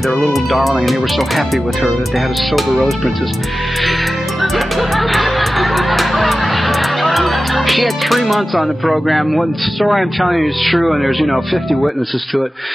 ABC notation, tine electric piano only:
X:1
M:4/4
L:1/8
Q:1/4=141
K:Am
V:1 name="Tine electric piano" clef=bass
D, F, A, C D C A, F, | A,, C, E, G, A, G, E, C, | E,, B,, E, G, B, G, E, B,, | A,, C, E, G, A, G, E, C, |
D, F, A, C D C A, F, | A,, C, E, G, A, G, E, C, | E,, B,, E, G, B, G, E, B,, |]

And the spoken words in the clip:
They're a little darling, and they were so happy with her that they had a sober Rose Princess. She had three months on the program. The story I'm telling you is true, and there's you know 50 witnesses to it.